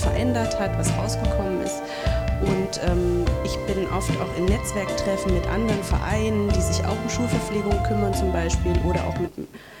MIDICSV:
0, 0, Header, 1, 7, 480
1, 0, Start_track
1, 0, Tempo, 809061
1, 24, Time_signature, 4, 2, 24, 8
1, 5502, End_track
2, 0, Start_track
2, 0, Title_t, "String section"
2, 0, Program_c, 0, 48
2, 20, Note_on_c, 0, 62, 86
2, 20, Note_on_c, 0, 79, 96
2, 21, Note_on_c, 0, 70, 77
2, 1918, Note_off_c, 0, 62, 0
2, 1918, Note_off_c, 0, 70, 0
2, 1918, Note_off_c, 0, 79, 0
2, 1941, Note_on_c, 0, 76, 84
2, 1942, Note_on_c, 0, 67, 80
2, 1943, Note_on_c, 0, 84, 92
2, 3838, Note_off_c, 0, 67, 0
2, 3838, Note_off_c, 0, 76, 0
2, 3839, Note_off_c, 0, 84, 0
2, 3858, Note_on_c, 0, 77, 84
2, 3859, Note_on_c, 0, 69, 90
2, 3859, Note_on_c, 0, 84, 87
2, 4800, Note_off_c, 0, 77, 0
2, 4801, Note_off_c, 0, 69, 0
2, 4801, Note_off_c, 0, 84, 0
2, 4821, Note_on_c, 0, 65, 82
2, 4822, Note_on_c, 0, 76, 77
2, 4822, Note_on_c, 0, 81, 86
2, 5502, Note_off_c, 0, 65, 0
2, 5502, Note_off_c, 0, 76, 0
2, 5502, Note_off_c, 0, 81, 0
2, 5502, End_track
3, 0, Start_track
3, 0, Title_t, "Clean electric guitar"
3, 0, Program_c, 1, 27
3, 502, Note_on_c, 1, 65, 74
3, 510, Note_on_c, 1, 70, 77
3, 514, Note_on_c, 1, 74, 74
3, 585, Note_off_c, 1, 65, 0
3, 589, Note_off_c, 1, 70, 0
3, 592, Note_off_c, 1, 74, 0
3, 1459, Note_on_c, 1, 65, 70
3, 1465, Note_on_c, 1, 70, 75
3, 1470, Note_on_c, 1, 74, 75
3, 1544, Note_off_c, 1, 65, 0
3, 1547, Note_off_c, 1, 70, 0
3, 1549, Note_off_c, 1, 74, 0
3, 2420, Note_on_c, 1, 67, 83
3, 2427, Note_on_c, 1, 70, 86
3, 2432, Note_on_c, 1, 76, 81
3, 2504, Note_off_c, 1, 67, 0
3, 2508, Note_off_c, 1, 70, 0
3, 2510, Note_off_c, 1, 76, 0
3, 3378, Note_on_c, 1, 67, 81
3, 3385, Note_on_c, 1, 70, 75
3, 3388, Note_on_c, 1, 76, 95
3, 3463, Note_off_c, 1, 67, 0
3, 3466, Note_off_c, 1, 70, 0
3, 3468, Note_off_c, 1, 76, 0
3, 4339, Note_on_c, 1, 65, 80
3, 4346, Note_on_c, 1, 69, 76
3, 4351, Note_on_c, 1, 76, 90
3, 4423, Note_off_c, 1, 65, 0
3, 4427, Note_off_c, 1, 69, 0
3, 4429, Note_off_c, 1, 76, 0
3, 5302, Note_on_c, 1, 65, 85
3, 5308, Note_on_c, 1, 72, 89
3, 5314, Note_on_c, 1, 76, 88
3, 5384, Note_off_c, 1, 65, 0
3, 5388, Note_off_c, 1, 72, 0
3, 5390, Note_off_c, 1, 76, 0
3, 5502, End_track
4, 0, Start_track
4, 0, Title_t, "Grand piano"
4, 0, Program_c, 2, 0
4, 0, Control_c, 2, 64, 127
4, 13, Note_on_c, 2, 74, 101
4, 25, Note_on_c, 2, 69, 60
4, 26, Note_on_c, 2, 58, 53
4, 32, Control_c, 2, 64, 0
4, 32, Note_on_c, 2, 65, 60
4, 136, Control_c, 2, 64, 127
4, 252, Note_on_c, 2, 76, 98
4, 266, Note_off_c, 2, 74, 0
4, 721, Note_off_c, 2, 58, 0
4, 721, Note_off_c, 2, 69, 0
4, 724, Note_off_c, 2, 65, 0
4, 731, Note_on_c, 2, 74, 90
4, 753, Note_off_c, 2, 76, 0
4, 1205, Note_on_c, 2, 76, 102
4, 1232, Note_off_c, 2, 74, 0
4, 1934, Note_on_c, 2, 72, 94
4, 1942, Note_on_c, 2, 58, 58
4, 1944, Note_on_c, 2, 62, 57
4, 1948, Note_on_c, 2, 64, 65
4, 1950, Control_c, 2, 64, 0
4, 1956, Note_off_c, 2, 76, 0
4, 2053, Control_c, 2, 64, 127
4, 2269, Note_off_c, 2, 58, 0
4, 2270, Note_off_c, 2, 62, 0
4, 2272, Note_off_c, 2, 64, 0
4, 2887, Note_on_c, 2, 74, 92
4, 2894, Note_on_c, 2, 58, 51
4, 2896, Note_on_c, 2, 62, 47
4, 2901, Note_on_c, 2, 64, 55
4, 2927, Note_off_c, 2, 72, 0
4, 3115, Note_off_c, 2, 58, 0
4, 3116, Note_off_c, 2, 62, 0
4, 3118, Note_off_c, 2, 64, 0
4, 3847, Note_on_c, 2, 76, 102
4, 3854, Note_on_c, 2, 55, 60
4, 3855, Note_on_c, 2, 57, 52
4, 3861, Note_on_c, 2, 52, 65
4, 3869, Control_c, 2, 64, 0
4, 3884, Note_off_c, 2, 74, 0
4, 3958, Control_c, 2, 64, 127
4, 4086, Note_on_c, 2, 79, 93
4, 4102, Note_off_c, 2, 76, 0
4, 4550, Note_off_c, 2, 79, 0
4, 4554, Note_off_c, 2, 55, 0
4, 4555, Note_off_c, 2, 57, 0
4, 4558, Note_off_c, 2, 52, 0
4, 4571, Note_on_c, 2, 77, 109
4, 4823, Note_on_c, 2, 65, 59
4, 4826, Note_on_c, 2, 60, 54
4, 4828, Note_on_c, 2, 76, 63
4, 4830, Control_c, 2, 64, 0
4, 4936, Control_c, 2, 64, 127
4, 5502, Note_off_c, 2, 60, 0
4, 5502, Note_off_c, 2, 65, 0
4, 5502, Note_off_c, 2, 76, 0
4, 5502, Note_off_c, 2, 77, 0
4, 5502, End_track
5, 0, Start_track
5, 0, Title_t, "Fingered electric bass"
5, 0, Program_c, 3, 33
5, 24, Note_on_c, 3, 31, 96
5, 237, Note_off_c, 3, 31, 0
5, 392, Note_on_c, 3, 33, 83
5, 819, Note_off_c, 3, 33, 0
5, 1227, Note_on_c, 3, 34, 101
5, 1438, Note_off_c, 3, 34, 0
5, 1707, Note_on_c, 3, 34, 92
5, 1919, Note_off_c, 3, 34, 0
5, 1943, Note_on_c, 3, 36, 96
5, 2156, Note_off_c, 3, 36, 0
5, 2315, Note_on_c, 3, 34, 77
5, 2412, Note_off_c, 3, 34, 0
5, 2660, Note_on_c, 3, 36, 93
5, 3087, Note_off_c, 3, 36, 0
5, 3143, Note_on_c, 3, 34, 94
5, 3356, Note_off_c, 3, 34, 0
5, 3508, Note_on_c, 3, 36, 88
5, 3623, Note_on_c, 3, 31, 102
5, 3632, Note_off_c, 3, 36, 0
5, 3836, Note_off_c, 3, 31, 0
5, 3860, Note_on_c, 3, 29, 100
5, 4074, Note_off_c, 3, 29, 0
5, 4232, Note_on_c, 3, 31, 86
5, 4330, Note_off_c, 3, 31, 0
5, 4581, Note_on_c, 3, 33, 82
5, 4820, Note_off_c, 3, 33, 0
5, 4820, Note_on_c, 3, 38, 91
5, 5034, Note_off_c, 3, 38, 0
5, 5064, Note_on_c, 3, 40, 104
5, 5391, Note_off_c, 3, 40, 0
5, 5502, End_track
6, 0, Start_track
6, 0, Title_t, "Muted fingered electric bass strokes"
6, 2552, Note_on_c, 9, 29, 50
6, 2611, Note_off_c, 9, 29, 0
6, 4474, Note_on_c, 9, 29, 54
6, 4533, Note_off_c, 9, 29, 0
6, 5502, End_track
7, 0, Start_track
7, 0, Title_t, "Drums"
7, 23, Note_on_c, 9, 36, 110
7, 25, Note_on_c, 9, 42, 103
7, 27, Note_on_c, 9, 62, 57
7, 82, Note_off_c, 9, 36, 0
7, 84, Note_off_c, 9, 42, 0
7, 86, Note_off_c, 9, 62, 0
7, 265, Note_on_c, 9, 42, 78
7, 269, Note_on_c, 9, 62, 47
7, 324, Note_off_c, 9, 42, 0
7, 329, Note_off_c, 9, 62, 0
7, 508, Note_on_c, 9, 63, 80
7, 509, Note_on_c, 9, 42, 89
7, 514, Note_on_c, 9, 38, 106
7, 567, Note_off_c, 9, 63, 0
7, 568, Note_off_c, 9, 42, 0
7, 573, Note_off_c, 9, 38, 0
7, 741, Note_on_c, 9, 36, 104
7, 741, Note_on_c, 9, 42, 92
7, 745, Note_on_c, 9, 62, 37
7, 800, Note_off_c, 9, 36, 0
7, 800, Note_off_c, 9, 42, 0
7, 804, Note_off_c, 9, 62, 0
7, 986, Note_on_c, 9, 42, 89
7, 1045, Note_off_c, 9, 42, 0
7, 1222, Note_on_c, 9, 62, 50
7, 1225, Note_on_c, 9, 36, 93
7, 1226, Note_on_c, 9, 42, 82
7, 1281, Note_off_c, 9, 62, 0
7, 1285, Note_off_c, 9, 36, 0
7, 1286, Note_off_c, 9, 42, 0
7, 1353, Note_on_c, 9, 36, 102
7, 1412, Note_off_c, 9, 36, 0
7, 1461, Note_on_c, 9, 42, 84
7, 1461, Note_on_c, 9, 63, 65
7, 1474, Note_on_c, 9, 38, 114
7, 1520, Note_off_c, 9, 42, 0
7, 1520, Note_off_c, 9, 63, 0
7, 1533, Note_off_c, 9, 38, 0
7, 1702, Note_on_c, 9, 46, 48
7, 1702, Note_on_c, 9, 63, 73
7, 1705, Note_on_c, 9, 36, 90
7, 1761, Note_off_c, 9, 46, 0
7, 1762, Note_off_c, 9, 63, 0
7, 1764, Note_off_c, 9, 36, 0
7, 1940, Note_on_c, 9, 42, 110
7, 1942, Note_on_c, 9, 36, 127
7, 1943, Note_on_c, 9, 62, 58
7, 2000, Note_off_c, 9, 42, 0
7, 2001, Note_off_c, 9, 36, 0
7, 2002, Note_off_c, 9, 62, 0
7, 2182, Note_on_c, 9, 42, 78
7, 2186, Note_on_c, 9, 62, 50
7, 2242, Note_off_c, 9, 42, 0
7, 2246, Note_off_c, 9, 62, 0
7, 2425, Note_on_c, 9, 42, 90
7, 2425, Note_on_c, 9, 63, 86
7, 2429, Note_on_c, 9, 38, 108
7, 2484, Note_off_c, 9, 42, 0
7, 2484, Note_off_c, 9, 63, 0
7, 2489, Note_off_c, 9, 38, 0
7, 2657, Note_on_c, 9, 42, 91
7, 2658, Note_on_c, 9, 36, 102
7, 2665, Note_on_c, 9, 64, 77
7, 2716, Note_off_c, 9, 42, 0
7, 2717, Note_off_c, 9, 36, 0
7, 2725, Note_off_c, 9, 64, 0
7, 2899, Note_on_c, 9, 42, 92
7, 2959, Note_off_c, 9, 42, 0
7, 3137, Note_on_c, 9, 42, 80
7, 3140, Note_on_c, 9, 36, 85
7, 3143, Note_on_c, 9, 62, 47
7, 3196, Note_off_c, 9, 42, 0
7, 3199, Note_off_c, 9, 36, 0
7, 3202, Note_off_c, 9, 62, 0
7, 3373, Note_on_c, 9, 42, 86
7, 3380, Note_on_c, 9, 63, 62
7, 3387, Note_on_c, 9, 38, 106
7, 3433, Note_off_c, 9, 42, 0
7, 3439, Note_off_c, 9, 63, 0
7, 3446, Note_off_c, 9, 38, 0
7, 3506, Note_on_c, 9, 36, 98
7, 3518, Note_on_c, 9, 38, 37
7, 3565, Note_off_c, 9, 36, 0
7, 3578, Note_off_c, 9, 38, 0
7, 3618, Note_on_c, 9, 42, 68
7, 3623, Note_on_c, 9, 63, 70
7, 3678, Note_off_c, 9, 42, 0
7, 3682, Note_off_c, 9, 63, 0
7, 3859, Note_on_c, 9, 36, 116
7, 3859, Note_on_c, 9, 42, 110
7, 3860, Note_on_c, 9, 62, 54
7, 3918, Note_off_c, 9, 36, 0
7, 3918, Note_off_c, 9, 42, 0
7, 3919, Note_off_c, 9, 62, 0
7, 4098, Note_on_c, 9, 42, 75
7, 4105, Note_on_c, 9, 62, 49
7, 4157, Note_off_c, 9, 42, 0
7, 4164, Note_off_c, 9, 62, 0
7, 4341, Note_on_c, 9, 63, 79
7, 4344, Note_on_c, 9, 42, 92
7, 4348, Note_on_c, 9, 38, 114
7, 4400, Note_off_c, 9, 63, 0
7, 4403, Note_off_c, 9, 42, 0
7, 4408, Note_off_c, 9, 38, 0
7, 4575, Note_on_c, 9, 42, 87
7, 4578, Note_on_c, 9, 36, 108
7, 4585, Note_on_c, 9, 62, 36
7, 4585, Note_on_c, 9, 64, 86
7, 4634, Note_off_c, 9, 42, 0
7, 4638, Note_off_c, 9, 36, 0
7, 4644, Note_off_c, 9, 62, 0
7, 4644, Note_off_c, 9, 64, 0
7, 4824, Note_on_c, 9, 42, 82
7, 4883, Note_off_c, 9, 42, 0
7, 5063, Note_on_c, 9, 36, 92
7, 5063, Note_on_c, 9, 42, 76
7, 5064, Note_on_c, 9, 62, 46
7, 5123, Note_off_c, 9, 36, 0
7, 5123, Note_off_c, 9, 42, 0
7, 5124, Note_off_c, 9, 62, 0
7, 5191, Note_on_c, 9, 36, 108
7, 5251, Note_off_c, 9, 36, 0
7, 5302, Note_on_c, 9, 63, 65
7, 5314, Note_on_c, 9, 38, 61
7, 5361, Note_off_c, 9, 63, 0
7, 5373, Note_off_c, 9, 38, 0
7, 5434, Note_on_c, 9, 48, 68
7, 5494, Note_off_c, 9, 48, 0
7, 5502, End_track
0, 0, End_of_file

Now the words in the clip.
verändert hat, was rausgekommen ist. Und ähm, ich bin oft auch in Netzwerktreffen mit anderen Vereinen, die sich auch um Schulverpflegung kümmern zum Beispiel oder auch mit